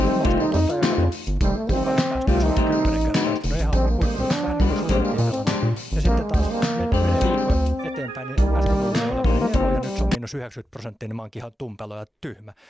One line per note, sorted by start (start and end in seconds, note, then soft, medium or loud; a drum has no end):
0.00 0.56 D#3 medium
0.00 0.57 G3 medium
0.00 0.16 A3 medium
0.00 0.57 A3 medium
0.00 0.27 C4 loud
0.00 0.57 C4 loud
0.00 0.16 D#4 medium
0.00 0.17 G4 medium
0.00 0.17 C5 medium
0.11 tambourine soft
0.24 0.37 F1 loud
0.24 0.45 A3 medium
0.24 0.45 D#4 loud
0.24 0.43 F4 loud
0.24 0.45 G4 loud
0.24 0.46 C5 loud
0.24 kick loud
0.24 closed hi-hat loud
0.40 0.53 D#4 loud
0.40 tambourine medium
0.54 0.66 F2 medium
0.54 0.71 D#4 loud
0.54 open hi-hat medium
0.54 tambourine medium
0.69 1.12 F4 medium
0.69 closed hi-hat medium
0.69 tambourine soft
0.82 1.03 A3 medium
0.82 1.03 D#4 medium
0.82 1.03 G4 medium
0.82 1.04 C5 loud
0.82 snare loud
0.82 clap loud
0.82 closed hi-hat loud
0.82 tambourine loud
0.98 1.09 F2 loud
1.12 open hi-hat medium
1.12 tambourine medium
1.27 1.38 G1 medium
1.27 closed hi-hat medium
1.40 1.53 F1 loud
1.40 1.57 D#3 medium
1.40 1.57 G3 medium
1.40 1.58 G3 medium
1.40 1.57 A3 medium
1.40 1.57 C4 medium
1.40 kick loud
1.40 closed hi-hat medium
1.40 tambourine medium
1.56 1.72 A3 medium
1.69 1.82 A1 loud
1.69 2.00 D#3 medium
1.69 2.00 G3 medium
1.69 2.00 A3 medium
1.69 1.85 C4 loud
1.69 2.01 C4 medium
1.69 kick medium
1.69 open hi-hat medium
1.69 tambourine soft
1.85 2.29 C4 loud
1.98 snare loud
1.98 clap medium
1.98 closed hi-hat medium
1.98 tambourine loud
2.14 2.20 C2 soft
2.27 2.51 C2 medium
2.27 2.89 D#3 medium
2.27 2.89 G3 medium
2.27 2.48 A3 medium
2.27 2.89 A3 medium
2.27 2.89 C4 loud
2.27 2.48 D#4 medium
2.27 2.45 F4 loud
2.27 2.49 G4 medium
2.27 2.49 D5 medium
2.27 kick medium
2.27 open hi-hat medium
2.27 tambourine medium
2.43 3.44 D#4 loud
2.43 tambourine soft
2.57 2.77 A3 medium
2.57 2.78 D#4 medium
2.57 2.78 G4 loud
2.57 2.78 C5 loud
2.57 kick loud
2.57 closed hi-hat loud
2.72 tambourine medium
2.85 3.08 A1 medium
2.85 kick medium
2.85 open hi-hat medium
2.85 tambourine soft
3.01 closed hi-hat medium
3.14 3.36 A3 medium
3.14 3.36 D#4 medium
3.14 3.36 G4 medium
3.14 3.36 C5 loud
3.14 snare loud
3.14 clap loud
3.14 closed hi-hat loud
3.14 tambourine loud
3.44 3.56 F1 medium
3.44 open hi-hat medium
3.44 tambourine medium
3.59 3.70 A1 loud
3.59 closed hi-hat medium
3.72 3.96 A#1 loud
3.72 3.88 D3 medium
3.72 3.89 G3 medium
3.72 3.89 G#3 medium
3.72 3.87 C4 loud
3.72 3.89 C4 medium
3.72 kick loud
3.72 closed hi-hat medium
3.72 tambourine medium
3.88 4.01 A#3 medium
3.88 tambourine soft
4.01 4.32 D3 medium
4.01 4.32 G3 medium
4.01 4.32 G#3 medium
4.01 4.16 A#3 medium
4.01 4.33 C4 medium
4.01 kick loud
4.01 open hi-hat medium
4.01 tambourine soft
4.18 4.23 C2 soft
4.18 4.34 C4 medium
4.18 tambourine soft
4.31 4.60 D4 loud
4.31 snare medium
4.31 clap medium
4.31 closed hi-hat medium
4.31 tambourine medium
4.47 4.52 C2 soft
4.59 4.72 C2 loud
4.59 5.21 D3 medium
4.59 5.21 G3 medium
4.59 4.81 G#3 medium
4.59 5.21 G#3 medium
4.59 5.21 A#3 medium
4.59 4.81 D4 medium
4.59 4.81 G4 medium
4.59 4.81 C5 medium
4.59 kick loud
4.59 open hi-hat medium
4.59 tambourine medium
4.89 5.02 A#1 loud
4.89 5.10 G#3 loud
4.89 5.05 C4 medium
4.89 5.10 D4 medium
4.89 5.10 G4 medium
4.89 5.10 C5 loud
4.89 kick medium
4.89 closed hi-hat loud
5.04 5.16 A#3 medium
5.04 tambourine medium
5.16 5.30 A#2 loud
5.16 5.31 A#3 medium
5.16 open hi-hat medium
5.16 tambourine medium
5.32 5.44 C4 medium
5.32 closed hi-hat medium
5.32 tambourine soft
5.45 5.68 G#3 medium
5.45 5.58 D4 medium
5.45 5.68 D4 medium
5.45 5.68 G4 medium
5.45 5.68 C5 medium
5.45 snare loud
5.45 clap loud
5.45 closed hi-hat loud
5.45 tambourine medium
5.63 5.73 A#2 medium
5.76 open hi-hat medium
5.76 tambourine medium
5.92 6.02 G#1 medium
6.04 6.17 A#1 loud
6.04 6.21 D3 medium
6.04 6.21 G3 medium
6.04 6.21 G#3 medium
6.04 6.24 A#3 loud
6.04 6.21 C4 medium
6.04 kick loud
6.04 closed hi-hat loud
6.04 tambourine medium
6.22 6.34 G#3 medium
6.33 6.46 D2 loud
6.33 6.64 D3 medium
6.33 6.64 G3 medium
6.33 6.65 G#3 medium
6.33 6.52 G#3 medium
6.33 6.65 C4 medium
6.33 kick loud
6.33 open hi-hat medium
6.33 tambourine medium
6.51 6.93 A#3 loud
6.51 tambourine soft
6.63 snare loud
6.63 clap medium
6.63 closed hi-hat medium
6.63 tambourine loud
6.80 6.85 F2 soft
6.91 7.15 F2 loud
6.91 7.53 D3 medium
6.91 7.53 G3 medium
6.91 7.53 G#3 medium
6.91 7.13 G#3 medium
6.91 7.53 C4 medium
6.91 8.05 C4 loud
6.91 7.13 D4 medium
6.91 7.13 G4 medium
6.91 7.13 D5 medium
6.91 kick medium
6.91 open hi-hat medium
6.91 tambourine medium
7.08 tambourine soft
7.21 7.42 G#3 medium
7.21 7.42 D4 loud
7.21 7.43 G4 loud
7.21 7.43 C5 loud
7.21 kick loud
7.21 closed hi-hat loud
7.38 tambourine medium
7.50 7.73 D2 loud
7.50 kick medium
7.50 open hi-hat medium
7.50 tambourine medium
7.66 closed hi-hat medium
7.79 7.93 D5 medium
7.94 8.07 A#4 medium
8.08 8.35 G#4 medium
8.37 8.73 C2 loud
8.37 8.98 D#3 medium
8.37 8.98 G3 medium
8.37 8.98 G3 loud
8.37 8.99 A#3 medium
8.37 8.99 D4 medium
8.37 kick loud
8.37 closed hi-hat medium
8.66 kick loud
8.66 open hi-hat medium
8.95 9.14 A#3 loud
8.95 snare medium
8.95 clap medium
8.95 closed hi-hat medium
9.12 9.17 A#1 soft
9.12 9.27 C4 loud
9.24 9.37 A#1 medium
9.24 9.45 A#3 medium
9.24 9.40 A#3 medium
9.24 9.45 D#4 medium
9.24 9.46 G4 medium
9.24 9.46 C5 medium
9.24 kick medium
9.24 open hi-hat medium
9.41 9.47 A#3 loud
9.54 9.77 G1 loud
9.54 9.74 A#3 medium
9.54 9.85 C4 loud
9.54 9.75 D#4 medium
9.54 9.75 G4 medium
9.54 9.75 C5 medium
9.54 kick loud
9.54 closed hi-hat loud
9.83 10.15 G3 medium
9.83 open hi-hat medium
9.98 10.09 A#1 medium
9.98 closed hi-hat medium
10.12 10.15 A#3 medium
10.12 10.15 D#4 medium
10.12 snare loud
10.12 clap loud
10.12 closed hi-hat loud